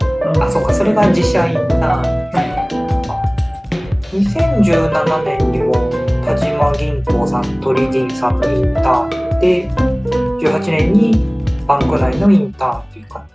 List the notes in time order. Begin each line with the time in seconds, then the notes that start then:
Already playing: D3 E3 B3
0.00 C5, kick, closed hi-hat
0.21 D5
0.34 C2 B4, kick, closed hi-hat
0.55 C5
0.68 D3 E3 B3 D5, kick, closed hi-hat
1.01 D2 C3 E3 F#3 B3 C5, snare, closed hi-hat
1.22 B4, kick
1.35 A#1, open hi-hat
1.55 D5
1.69 B1 E3 A3 B3 E5, kick, closed hi-hat
1.90 F#5
2.03 E5, closed hi-hat
2.37 F#5, snare, closed hi-hat
2.57 G5
2.70 E3 A3 B3, closed hi-hat
2.91 kick
3.04 A1, closed hi-hat
3.24 kick
3.38 kick, closed hi-hat
3.72 snare, closed hi-hat
3.92 kick
4.04 open hi-hat
4.26 A#1
4.39 B1 E5, kick, closed hi-hat
4.73 D5, closed hi-hat
4.92 C5
5.06 B4, snare, closed hi-hat
5.26 G4
5.39 B2 E3 A3, kick, closed hi-hat
5.60 A4
5.73 B4, kick, closed hi-hat
5.93 C5, snare
6.08 B1, kick, closed hi-hat
6.27 C2 D5
6.41 E5, snare, closed hi-hat
6.61 B1 D5, kick
6.74 B1, closed hi-hat
7.07 C2 D3 E3 G3 B3 B4, kick, closed hi-hat
7.43 closed hi-hat
7.75 C4 C5, cross-stick, closed hi-hat
8.10 closed hi-hat
8.30 kick
8.42 B1 D4 D5, closed hi-hat
8.63 kick
8.75 E4 E5, kick, closed hi-hat
9.12 cross-stick, closed hi-hat
9.31 kick
9.43 open hi-hat
9.64 B1
9.77 C2 C4 C5, kick, closed hi-hat
10.05 A#4
10.12 B3 B4, closed hi-hat
10.45 G3 G4, cross-stick, closed hi-hat
10.78 D3 E3 B3, kick, closed hi-hat
11.13 C2, kick, closed hi-hat
11.47 kick, closed hi-hat
11.80 D2 C3 E3 F#3 B3, cross-stick, closed hi-hat
12.01 kick
12.12 A#1, open hi-hat